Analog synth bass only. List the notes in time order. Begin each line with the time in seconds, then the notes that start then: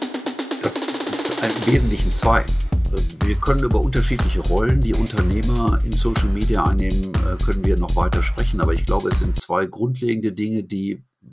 1.74 F1
1.99 F1
2.23 F1
2.48 F1
2.72 F2
2.85 F1
2.97 F1
3.22 F2
3.46 F1
3.71 F1
3.95 F1
4.20 F1
4.45 F1
4.69 F2
4.82 F1
4.94 F1
5.18 F2
5.43 F1
5.68 F1
5.92 F1
6.17 F1
6.41 F1
6.66 F2
6.78 F1
6.91 F1
7.15 F2
7.40 F1
7.64 F1
7.89 F1
8.13 F1
8.38 F1
8.63 F2
8.75 F1
8.87 F1
9.12 F1